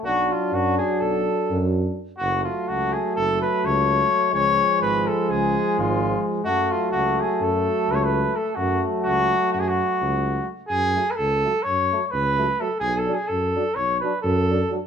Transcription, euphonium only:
\new Staff \with { instrumentName = "Euphonium" } { \clef bass \time 9/8 \key fis \minor \tempo 4. = 85 fis1 r8 | fis1~ fis8 | eis1~ eis8 | fis1~ fis8 |
fis1 r8 | r8 fis8 r8 fis8 r8 fis8 r8 fis8 fis8 | r8 fis8 r8 fis8 r8 fis8 r8 fis8 fis8 | }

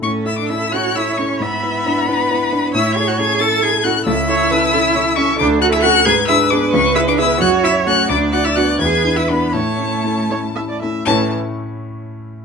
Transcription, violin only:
\new Staff \with { instrumentName = "Violin" } { \time 6/8 \key a \major \tempo 4. = 88 cis'''8 e'''16 d'''16 e'''8 fis'''8 e'''8 cis'''8 | b''2. | e'''8 gis'''16 fis'''16 gis'''8 a'''8 gis'''8 fis'''8 | e'''2~ e'''8 cis'''8 |
d'''8 fis'''16 e'''16 fis'''8 gis'''8 e'''8 d'''8 | cis'''8 e'''16 d'''16 e'''8 fis'''8 e'''8 fis'''8 | d'''8 fis'''16 e'''16 fis'''8 gis'''8. e'''16 b''8 | a''2~ a''8 r8 |
a''8 r2 r8 | }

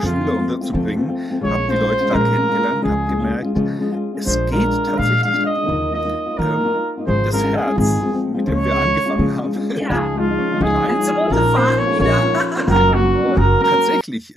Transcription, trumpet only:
\new Staff \with { instrumentName = "Trumpet" } { \time 6/8 \key des \major \tempo 4. = 86 f'4 r2 | des''8 c''4 bes'4. | aes'4 r2 | c''8 bes'4 f''8 f''8 ees''8~ |
ees''8 ees''4 bes'4 r8 | c''8 bes'8 aes'8 aes'4 r8 | des''2 r4 | aes'8 f'4 aes'8 aes'4 |
bes'8 c''8 des''8 des''4 r8 | bes'8 ges'4 bes'8 bes'4 | }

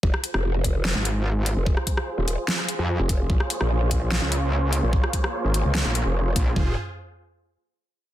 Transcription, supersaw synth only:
\new Staff \with { instrumentName = "Supersaw synth" } { \time 4/4 \key f \minor \tempo 4 = 147 << { <aes' c''>1~ | <aes' c''>1 | <bes c'' des''>1~ | <bes c'' des''>1 |
<f' aes' c''>8 r2. r8 | } \\ { f'1~ | f'1~ | f'1~ | f'1 |
r1 | } >> }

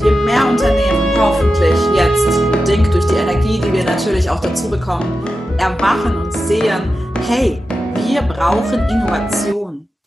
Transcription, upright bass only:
\new Staff \with { instrumentName = "Upright bass" } { \clef bass \time 5/8 \key e \major \tempo 4 = 110 cis,4 gis,,4. | e,4 b,,4. | e,4 b,,4. | e,4 b,,4. |
a,,4 e,4. | b,,4 fis,4. | cis,4 gis,,4. | }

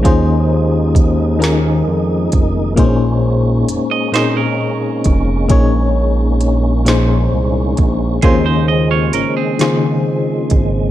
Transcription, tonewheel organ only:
\new Staff \with { instrumentName = "Tonewheel organ" } { \clef bass \time 6/8 \key bes \minor \tempo 4. = 44 << { <ees ees'>2. | <bes des'>2.~ | <bes des'>2. | <des ees>2. | } \\ { aes2. | aes2.~ | aes2.~ | aes2. | } >> }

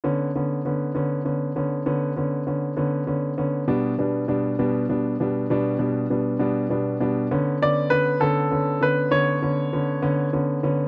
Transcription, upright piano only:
\new Staff \with { instrumentName = "Upright piano" } { \time 6/8 \key b \minor \tempo 4. = 66 <d b cis'>8 <d b cis'>8 <d b cis'>8 <d b cis'>8 <d b cis'>8 <d b cis'>8 | <d b cis'>8 <d b cis'>8 <d b cis'>8 <d b cis'>8 <d b cis'>8 <d b cis'>8 | <b, g b d'>8 <b, g b d'>8 <b, g b d'>8 <b, g b d'>8 <b, g b d'>8 <b, g b d'>8 | <b, g b d'>8 <b, g b d'>8 <b, g b d'>8 <b, g b d'>8 <b, g b d'>8 <b, g b d'>8 |
<d b cis'>8 <d b cis'>8 <d b cis'>8 <d b cis'>8 <d b cis'>8 <d b cis'>8 | <d b cis'>8 <d b cis'>8 <d b cis'>8 <d b cis'>8 <d b cis'>8 <d b cis'>8 | }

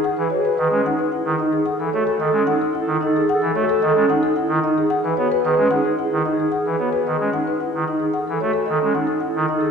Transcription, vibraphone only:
\new Staff \with { instrumentName = "Vibraphone" } { \time 3/4 \key fis \dorian \tempo 4 = 111 gis'16 b'16 fis'16 r16 b'16 cis'16 dis'16 r16 e'16 r16 dis'16 r16 | gis'16 a'16 fis'16 r16 a'16 cis'16 dis'16 r16 e'16 r16 dis'16 r16 | gis'16 a'16 fis'16 r16 a'16 cis'16 dis'16 r16 e'16 r16 dis'16 r16 | gis'16 b'16 fis'16 r16 b'16 cis'16 dis'16 r16 e'16 r16 dis'16 r16 |
gis'16 b'16 fis'16 r16 b'16 cis'16 dis'16 r16 e'16 r16 dis'16 r16 | gis'16 a'16 fis'16 r16 a'16 cis'16 dis'16 r16 e'16 r16 dis'16 r16 | }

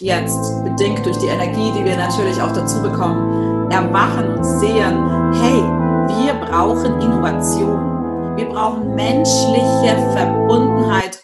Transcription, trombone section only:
\new Staff \with { instrumentName = "Trombone section" } { \time 3/4 \key a \minor \tempo 4 = 83 << { r2. | r2. | r2. | r2 b4 |
c'4. b8 a4 | } \\ { a8 c'8 b4 a4 | c'4 b2 | a8 g8 a2 | b4 gis4 gis8 r8 |
r2. | } >> }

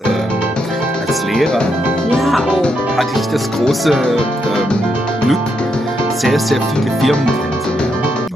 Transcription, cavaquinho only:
\new Staff \with { instrumentName = "Cavaquinho" } { \time 4/4 \key a \minor \tempo 4 = 116 <a' c'' e'' g''>8 <a' c'' e'' g''>16 <a' c'' e'' g''>16 r16 <c'' e'' g''>16 <a' c'' e'' g''>16 <c'' e'' g''>16 <a' c'' e'' g''>8 <a' c'' e'' g''>8. <c'' e'' g''>16 <a' c'' e'' g''>16 <c'' e'' g''>16 | <e' g' b' d''>8 <e' g' b' d''>16 <e' g' b' d''>16 r16 <g' b' d''>16 <e' g' b' d''>16 <g' b' d''>16 <g' a' cis'' e''>8 <g' a' cis'' e''>8. <a' cis'' e''>16 <g' a' cis'' e''>16 <a' cis'' e''>16 | <d' a' c'' f''>8 <d' a' c'' f''>16 <d' a' c'' f''>16 r16 <a' c'' f''>16 <d' a' c'' f''>16 <a' c'' f''>16 <d' a' c'' f''>8 <d' a' c'' f''>8. <a' c'' f''>16 <d' a' c'' f''>16 <a' f''>16 | <g' c'' e'' a''>8 <g' c'' e'' a''>16 <g' c'' e'' a''>16 r16 <c'' e'' a''>16 <g' c'' e'' a''>16 <c'' e'' a''>16 <fis' a' c'' d''>8 <fis' a' c'' d''>8. <a' c'' d''>16 <fis' a' c'' d''>16 <a' c'' d''>16 | }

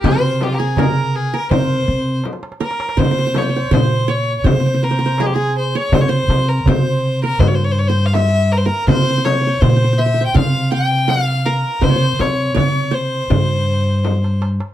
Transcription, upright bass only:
\new Staff \with { instrumentName = "Upright bass" } { \clef bass \time 4/4 \tempo 4 = 81 c2 c8 c8 r4 | c4 bes,4 c2 | c8 c8 c4 g,2 | c4 bes,4 c2 |
c8 c8 c4 g,2 | }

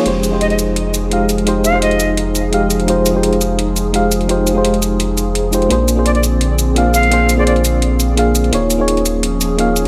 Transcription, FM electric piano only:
\new Staff \with { instrumentName = "FM electric piano" } { \time 4/4 \key bes \dorian \tempo 4 = 170 <aes ees' f' g' c''>8. <aes ees' f' g' c''>16 r2 <aes ees' f' g' f''>16 r8. | <aes ees' f' g' c''>8. <aes ees' f' g' c''>16 r2 <aes ees' f' g' f''>16 r8. | <aes ees' f' g' c''>8. <aes ees' f' g' c''>16 r2 <aes ees' f' g' f''>16 r8. | <aes ees' f' g' c''>8. <aes ees' f' g' c''>16 r2 r8 <aes ees' f' g' c''>8 |
<bes d' f' aes' c''>8. <bes d' f' aes' c''>16 r2 <bes d' f' aes' f''>16 r8. | <bes d' f' aes' c''>8. <bes d' f' aes' c''>16 r2 <bes d' f' aes' f''>16 r8. | <bes ees' f' aes' des''>8. <bes ees' f' aes' des''>16 r2 <bes ees' f' aes' f''>16 r8. | }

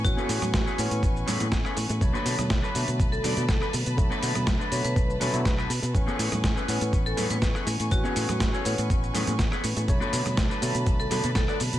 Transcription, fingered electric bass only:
\new Staff \with { instrumentName = "Fingered electric bass" } { \clef bass \time 4/4 \key b \dorian \tempo 4 = 122 a,,16 r16 a,16 a,16 a,,16 r16 a,16 a,16 a,,8 a,16 a,16 a,,16 r16 a,16 a,16 | b,,16 r16 b,16 b,16 b,,16 r16 b,16 b,16 b,,8 b,16 b,16 b,,16 r16 b,16 b,16 | b,,16 r16 b,16 b,16 b,,16 r16 b,16 b,16 b,,8 b,16 b,16 b,,8 b,16 b,16 | a,,16 r16 a,16 a,16 a,,16 r16 a,16 a,16 a,,8 a,16 a,16 a,,16 r16 a,16 a,16 |
a,,16 r16 a,16 a,16 a,,16 r16 a,16 a,16 a,,8 a,16 a,16 a,,16 r16 a,16 a,16 | b,,16 r16 b,16 b,16 b,,16 r16 b,16 b,16 b,,8 b,16 b,16 b,,16 r16 b,16 b,16 | }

